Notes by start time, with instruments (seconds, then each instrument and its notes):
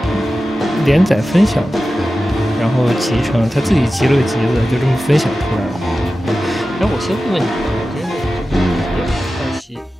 0.03 overdriven electric guitar D2 A2 D3 A3 F4, kick, open hi-hat
0.59 overdriven electric guitar D2 A2 D3 A3 F4, snare, open hi-hat
0.88 overdriven electric guitar A2 D3 A3 F4, kick
1.03 muted overdriven electric guitar stroke
1.17 open hi-hat
1.32 overdriven electric guitar D3 A3 F4
1.45 overdriven electric guitar A2 D3, kick
1.49 overdriven electric guitar A3 F4
1.60 muted overdriven electric guitar stroke
1.72 overdriven electric guitar D2 A2 D3 A3, snare, open hi-hat
1.77 overdriven electric guitar F4
2.01 overdriven electric guitar A2 D3 A3 F4
2.16 overdriven electric guitar D3 A3 F4
2.29 overdriven electric guitar D2 A2 D3 A3 F4, kick, open hi-hat
2.84 overdriven electric guitar D2 A2 D3 A3 F4, open hi-hat
2.88 snare
3.14 overdriven electric guitar A2 D3 A3 F4, kick
3.30 muted overdriven electric guitar stroke
3.43 open hi-hat
3.56 overdriven electric guitar D3 A3 F4
3.71 overdriven electric guitar A2 D3 A3 F4, kick
3.86 muted overdriven electric guitar stroke
3.99 overdriven electric guitar D2 A2 D3 A3 F4, snare, open hi-hat
4.26 overdriven electric guitar A2 D3 A3 F4
4.39 overdriven electric guitar D3 A3 F4
4.54 overdriven electric guitar F2 C3 F3 A3 C4 F4, kick, open hi-hat
5.11 overdriven electric guitar F2 C3 F3 A3 C4 F4, snare, open hi-hat
5.39 overdriven electric guitar F3 A3 C4 F4, kick
5.54 muted overdriven electric guitar stroke
5.70 open hi-hat
5.81 overdriven electric guitar F3 A3 C4 F4
5.96 overdriven electric guitar F3 A3 C4 F4, kick
6.11 muted overdriven electric guitar stroke
6.25 overdriven electric guitar F2 C3 F3 A3 C4 F4, snare, open hi-hat
6.53 overdriven electric guitar F3 A3 C4 F4
6.67 overdriven electric guitar F3 A3 C4 F4
6.82 overdriven electric guitar F2 C3 F3 A3 C4 F4, kick, open hi-hat
7.37 overdriven electric guitar F2 C3 F3 A3 C4 F4, snare, open hi-hat
7.66 overdriven electric guitar F3 A3 C4 F4, kick
7.82 muted overdriven electric guitar stroke
7.96 open hi-hat
8.09 overdriven electric guitar F3 A3 C4 F4
8.23 overdriven electric guitar F3 A3 C4 F4, kick
8.39 muted overdriven electric guitar stroke
8.51 overdriven electric guitar F2 C3 F3 A3 C4 F4, snare
8.79 overdriven electric guitar F3 A3 C4 F4, mid tom
8.94 overdriven electric guitar F3 A3 C4 F4, floor tom
9.08 overdriven electric guitar C3 G3 C4, kick, crash
9.38 overdriven electric guitar C3 G3 C4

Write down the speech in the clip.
连载分享。然后集成他自己集了个集子，就这么分享出来了。哦，哎，我先问问你吧，我真的就是也很好奇。